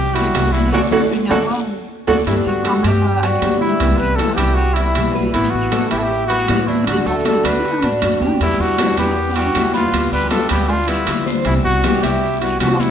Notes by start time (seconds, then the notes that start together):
Already playing: C2 G4
0.14 G3 B3 E4 F#4, high conga, high timbale
0.34 C2 C3 E3 G3 B3 E4, high conga, high timbale, low timbale, short guiro
0.52 E4 F#4, high conga, short guiro
0.72 D2 A3 C4 D4 F#4 A4, high conga, high timbale, long guiro
0.91 D2 A3 C4 D4 F#4 A4, high conga, high timbale, long guiro
1.29 D2 A3 C4 D4 F#4 A4, high conga, high timbale, long guiro
2.07 D2 A3 C4 D4 F#4 A4, high conga, high timbale, long guiro
2.26 G2 D3 G3 B3 D4 E4 G4, high conga, high timbale
2.45 G2 F#4, high conga
2.65 D3 G3 B3 G4 A4, high conga, high timbale
2.84 G2 G3 B3 G4, high conga, high timbale
3.04 muted nylon-string guitar stroke, high conga
3.22 G3 B3 D4 F#4 G4, high conga, high timbale
3.42 D3 G3 B3 G4, high conga, high timbale, low timbale
3.60 E4, high conga
3.80 C2 C3 E3 G3 B3 E4, high conga, high timbale
3.98 C2 B4, high conga
4.16 C3 E3 G3 A4, high conga, high timbale
4.20 B3 E4
4.35 C2 E4 G4, high conga, high timbale
4.39 G3 B3
4.54 F#4 G4, high conga
4.58 muted nylon-string guitar stroke
4.74 E4, high conga, high timbale
4.78 G3 B3
4.95 B1 E3 G3 B3 E4, high conga, high timbale
5.15 B4, high conga
5.31 A1 E3 A3 B3 E4, high conga, high timbale
5.35 B3 E4
5.50 A1 F#4, high conga
5.72 E3 A3 B3 E4 A4, high conga, high timbale
5.89 A1 B3 E4 G4, high conga, high timbale
5.93 A3
5.98 A4
6.03 G4
6.10 muted nylon-string guitar stroke, high conga
6.27 B3 E4 F#4, high conga, high timbale
6.31 A3
6.48 A2 E3 A3 B3 E4, high conga, high timbale, low timbale
6.67 D4 E4, high conga
6.86 D2 D3 A3 D4 F#4, high conga, high timbale
7.06 D2 A3 A4, high conga
7.24 D3 A3 D4 F#4 A4, high conga, high timbale
7.44 D2 A3 D4 F#4 B4, high conga, high timbale
7.64 F#4, muted nylon-string guitar stroke, high conga
7.82 A2 A3 D4 F#4, high conga, high timbale
8.01 F#2 D3 A3 D4 F#4, high conga, high timbale
8.21 E2 G4, high conga
8.40 E2 B2 D3 G3 B3 E4, high conga, high timbale, long guiro
8.59 E2 F#4, high conga
8.78 B2 D3 G3 B3 D4 E4, high conga, high timbale, short guiro
8.97 E2 G3 B3 E4 G4, high conga, high timbale, short guiro
9.16 muted nylon-string guitar stroke, high conga, long guiro
9.36 G3 B3 E4 F#4, high conga, high timbale
9.55 E2 B2 D3 G3 B3 E4, high conga, high timbale, short guiro
9.74 B3 F4, high conga, short guiro
9.92 D2 D3 G3 B3 F4, high conga, high timbale, long guiro
10.12 D2 G3 B4
10.30 D3 G3 B3 F4 A4, high conga, high timbale, short guiro
10.49 D2 G3 B3 F4 G4, high conga, high timbale, short guiro
10.68 D4 F4, muted nylon-string guitar stroke, high conga, long guiro
10.87 G3 B3 E4 F4, high conga, high timbale
11.05 D3 G3 B3 F4, high conga, high timbale, short guiro
11.26 C5, high conga, short guiro
11.45 C2 C3 E3 G3 B3 E4, high conga, high timbale, long guiro
11.64 C2 F#4, high conga
11.83 C3 E3 G3 B3 E4 G4, high conga, high timbale, short guiro
12.03 C2 G3 B3 E4 G4, high conga, high timbale, short guiro
12.22 muted nylon-string guitar stroke, high conga, long guiro
12.41 G3 B3 E4 F#4, high conga, high timbale
12.60 C3 E3 G3 B3 E4 F#4, high conga, high timbale, short guiro
12.80 E4 F#4, high conga, short guiro